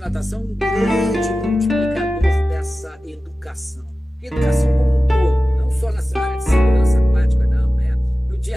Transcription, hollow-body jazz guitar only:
0, 0, Header, 1, 2, 480
1, 0, Start_track
1, 0, Key_signature, -2, "minor"
1, 0, Tempo, 1067616
1, 25, Time_signature, 4, 2, 24, 8
1, 3848, End_track
2, 0, Start_track
2, 0, Title_t, "Hollow-body jazz guitar"
2, 0, Program_c, 0, 26
2, 275, Note_on_c, 0, 67, 66
2, 339, Note_on_c, 0, 55, 41
2, 360, Note_on_c, 0, 58, 43
2, 376, Note_on_c, 0, 65, 45
2, 388, Note_off_c, 0, 67, 0
2, 392, Note_on_c, 0, 69, 49
2, 403, Note_off_c, 0, 65, 0
2, 405, Note_on_c, 0, 64, 63
2, 494, Note_off_c, 0, 64, 0
2, 514, Note_on_c, 0, 65, 70
2, 645, Note_on_c, 0, 57, 44
2, 668, Note_off_c, 0, 65, 0
2, 764, Note_on_c, 0, 62, 66
2, 814, Note_off_c, 0, 57, 0
2, 874, Note_off_c, 0, 62, 0
2, 883, Note_on_c, 0, 65, 63
2, 974, Note_off_c, 0, 65, 0
2, 1005, Note_on_c, 0, 67, 56
2, 1782, Note_off_c, 0, 67, 0
2, 1938, Note_off_c, 0, 55, 0
2, 1940, Note_on_c, 0, 51, 41
2, 1958, Note_off_c, 0, 58, 0
2, 1963, Note_on_c, 0, 58, 44
2, 1974, Note_off_c, 0, 69, 0
2, 1985, Note_on_c, 0, 62, 43
2, 2293, Note_on_c, 0, 69, 57
2, 2744, Note_off_c, 0, 69, 0
2, 2767, Note_on_c, 0, 67, 68
2, 2900, Note_off_c, 0, 51, 0
2, 2905, Note_on_c, 0, 51, 36
2, 2914, Note_off_c, 0, 67, 0
2, 2915, Note_off_c, 0, 58, 0
2, 2917, Note_on_c, 0, 57, 36
2, 2923, Note_off_c, 0, 62, 0
2, 2925, Note_on_c, 0, 61, 43
2, 2933, Note_on_c, 0, 66, 55
2, 3233, Note_off_c, 0, 66, 0
2, 3848, Note_off_c, 0, 51, 0
2, 3848, Note_off_c, 0, 57, 0
2, 3848, Note_off_c, 0, 61, 0
2, 3848, End_track
0, 0, End_of_file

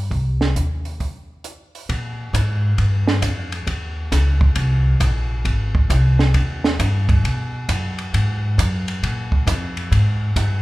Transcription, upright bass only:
0, 0, Header, 1, 2, 480
1, 0, Start_track
1, 0, Tempo, 445434
1, 122, Time_signature, 4, 2, 24, 8
1, 11441, End_track
2, 0, Start_track
2, 0, Title_t, "Upright bass"
2, 0, Program_c, 0, 32
2, 115, Note_on_c, 0, 36, 72
2, 564, Note_off_c, 0, 36, 0
2, 600, Note_on_c, 0, 39, 69
2, 1046, Note_off_c, 0, 39, 0
2, 2038, Note_on_c, 0, 46, 72
2, 2504, Note_off_c, 0, 46, 0
2, 2513, Note_on_c, 0, 44, 84
2, 2981, Note_off_c, 0, 44, 0
2, 2998, Note_on_c, 0, 43, 80
2, 3460, Note_off_c, 0, 43, 0
2, 3467, Note_on_c, 0, 41, 88
2, 3938, Note_off_c, 0, 41, 0
2, 3952, Note_on_c, 0, 39, 68
2, 4420, Note_off_c, 0, 39, 0
2, 4437, Note_on_c, 0, 37, 80
2, 4903, Note_off_c, 0, 37, 0
2, 4913, Note_on_c, 0, 36, 85
2, 5381, Note_off_c, 0, 36, 0
2, 5389, Note_on_c, 0, 34, 93
2, 5858, Note_off_c, 0, 34, 0
2, 5870, Note_on_c, 0, 32, 80
2, 6339, Note_off_c, 0, 32, 0
2, 6352, Note_on_c, 0, 36, 84
2, 6820, Note_off_c, 0, 36, 0
2, 6831, Note_on_c, 0, 39, 88
2, 7300, Note_off_c, 0, 39, 0
2, 7323, Note_on_c, 0, 43, 91
2, 7786, Note_off_c, 0, 43, 0
2, 7797, Note_on_c, 0, 47, 66
2, 8263, Note_off_c, 0, 47, 0
2, 8284, Note_on_c, 0, 42, 82
2, 8747, Note_off_c, 0, 42, 0
2, 8769, Note_on_c, 0, 44, 73
2, 9230, Note_off_c, 0, 44, 0
2, 9245, Note_on_c, 0, 42, 81
2, 9708, Note_off_c, 0, 42, 0
2, 9729, Note_on_c, 0, 46, 67
2, 10190, Note_off_c, 0, 46, 0
2, 10200, Note_on_c, 0, 41, 88
2, 10666, Note_off_c, 0, 41, 0
2, 10683, Note_on_c, 0, 44, 82
2, 11148, Note_off_c, 0, 44, 0
2, 11164, Note_on_c, 0, 43, 86
2, 11441, Note_off_c, 0, 43, 0
2, 11441, End_track
0, 0, End_of_file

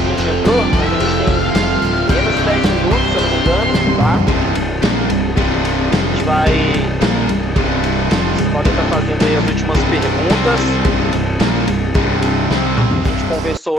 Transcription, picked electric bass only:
0, 0, Header, 1, 2, 480
1, 0, Start_track
1, 0, Tempo, 547445
1, 1836, Time_signature, 4, 2, 24, 8
1, 11899, End_track
2, 0, Start_track
2, 0, Title_t, "Picked electric bass"
2, 0, Program_c, 0, 34
2, 0, Note_on_c, 0, 29, 92
2, 105, Note_off_c, 0, 29, 0
2, 159, Note_on_c, 0, 29, 86
2, 342, Note_off_c, 0, 29, 0
2, 394, Note_on_c, 0, 29, 85
2, 579, Note_off_c, 0, 29, 0
2, 639, Note_on_c, 0, 29, 93
2, 822, Note_off_c, 0, 29, 0
2, 875, Note_on_c, 0, 29, 96
2, 1059, Note_off_c, 0, 29, 0
2, 1119, Note_on_c, 0, 29, 90
2, 1301, Note_off_c, 0, 29, 0
2, 1353, Note_on_c, 0, 29, 94
2, 1537, Note_off_c, 0, 29, 0
2, 1600, Note_on_c, 0, 26, 94
2, 1781, Note_off_c, 0, 26, 0
2, 1836, Note_on_c, 0, 24, 96
2, 2018, Note_off_c, 0, 24, 0
2, 2074, Note_on_c, 0, 24, 84
2, 2257, Note_off_c, 0, 24, 0
2, 2311, Note_on_c, 0, 24, 83
2, 2494, Note_off_c, 0, 24, 0
2, 2555, Note_on_c, 0, 24, 95
2, 2737, Note_off_c, 0, 24, 0
2, 2796, Note_on_c, 0, 24, 93
2, 2977, Note_off_c, 0, 24, 0
2, 3034, Note_on_c, 0, 24, 90
2, 3216, Note_off_c, 0, 24, 0
2, 3269, Note_on_c, 0, 24, 93
2, 3453, Note_off_c, 0, 24, 0
2, 3507, Note_on_c, 0, 24, 90
2, 3691, Note_off_c, 0, 24, 0
2, 3753, Note_on_c, 0, 24, 83
2, 3974, Note_off_c, 0, 24, 0
2, 3991, Note_on_c, 0, 24, 75
2, 4213, Note_off_c, 0, 24, 0
2, 4229, Note_on_c, 0, 34, 83
2, 4452, Note_off_c, 0, 34, 0
2, 4471, Note_on_c, 0, 24, 89
2, 4693, Note_off_c, 0, 24, 0
2, 4709, Note_on_c, 0, 24, 89
2, 5155, Note_off_c, 0, 24, 0
2, 5192, Note_on_c, 0, 29, 104
2, 5413, Note_off_c, 0, 29, 0
2, 5430, Note_on_c, 0, 24, 82
2, 5652, Note_off_c, 0, 24, 0
2, 5672, Note_on_c, 0, 24, 89
2, 5893, Note_off_c, 0, 24, 0
2, 5910, Note_on_c, 0, 24, 74
2, 6132, Note_off_c, 0, 24, 0
2, 6151, Note_on_c, 0, 34, 89
2, 6373, Note_off_c, 0, 34, 0
2, 6396, Note_on_c, 0, 24, 82
2, 6615, Note_off_c, 0, 24, 0
2, 6633, Note_on_c, 0, 24, 98
2, 7077, Note_off_c, 0, 24, 0
2, 7113, Note_on_c, 0, 29, 106
2, 7334, Note_off_c, 0, 29, 0
2, 7350, Note_on_c, 0, 24, 84
2, 7573, Note_off_c, 0, 24, 0
2, 7590, Note_on_c, 0, 24, 86
2, 7813, Note_off_c, 0, 24, 0
2, 7835, Note_on_c, 0, 24, 80
2, 8056, Note_off_c, 0, 24, 0
2, 8076, Note_on_c, 0, 34, 89
2, 8297, Note_off_c, 0, 34, 0
2, 8318, Note_on_c, 0, 24, 84
2, 8538, Note_off_c, 0, 24, 0
2, 8549, Note_on_c, 0, 24, 99
2, 8997, Note_off_c, 0, 24, 0
2, 9031, Note_on_c, 0, 36, 93
2, 9479, Note_off_c, 0, 36, 0
2, 9516, Note_on_c, 0, 24, 89
2, 9739, Note_off_c, 0, 24, 0
2, 9756, Note_on_c, 0, 24, 80
2, 9979, Note_off_c, 0, 24, 0
2, 9999, Note_on_c, 0, 34, 86
2, 10222, Note_off_c, 0, 34, 0
2, 10234, Note_on_c, 0, 24, 85
2, 10459, Note_off_c, 0, 24, 0
2, 10483, Note_on_c, 0, 24, 89
2, 10929, Note_off_c, 0, 24, 0
2, 10965, Note_on_c, 0, 36, 91
2, 11412, Note_off_c, 0, 36, 0
2, 11449, Note_on_c, 0, 24, 85
2, 11645, Note_off_c, 0, 24, 0
2, 11695, Note_on_c, 0, 24, 76
2, 11889, Note_off_c, 0, 24, 0
2, 11899, End_track
0, 0, End_of_file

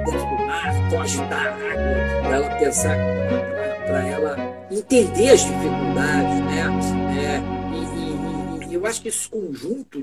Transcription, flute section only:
0, 0, Header, 1, 2, 480
1, 0, Start_track
1, 0, Key_signature, 6, "major"
1, 0, Tempo, 530973
1, 579, Time_signature, 4, 2, 24, 8
1, 8747, End_track
2, 0, Start_track
2, 0, Title_t, "Flute section"
2, 0, Program_c, 0, 73
2, 36, Note_on_c, 0, 82, 42
2, 101, Note_off_c, 0, 82, 0
2, 101, Note_on_c, 0, 80, 62
2, 578, Note_on_c, 0, 78, 58
2, 579, Note_off_c, 0, 80, 0
2, 633, Note_off_c, 0, 78, 0
2, 820, Note_on_c, 0, 78, 62
2, 875, Note_off_c, 0, 78, 0
2, 1057, Note_on_c, 0, 77, 58
2, 1111, Note_off_c, 0, 77, 0
2, 1298, Note_on_c, 0, 75, 67
2, 1352, Note_off_c, 0, 75, 0
2, 1540, Note_on_c, 0, 73, 69
2, 2010, Note_off_c, 0, 73, 0
2, 2021, Note_on_c, 0, 77, 61
2, 2490, Note_off_c, 0, 77, 0
2, 2502, Note_on_c, 0, 75, 58
2, 2860, Note_off_c, 0, 75, 0
2, 2862, Note_on_c, 0, 73, 61
2, 3213, Note_off_c, 0, 73, 0
2, 3221, Note_on_c, 0, 75, 59
2, 3704, Note_off_c, 0, 75, 0
2, 3705, Note_on_c, 0, 73, 51
2, 3947, Note_off_c, 0, 73, 0
2, 3949, Note_on_c, 0, 75, 37
2, 4003, Note_off_c, 0, 75, 0
2, 4436, Note_on_c, 0, 78, 39
2, 7595, Note_off_c, 0, 78, 0
2, 8747, End_track
0, 0, End_of_file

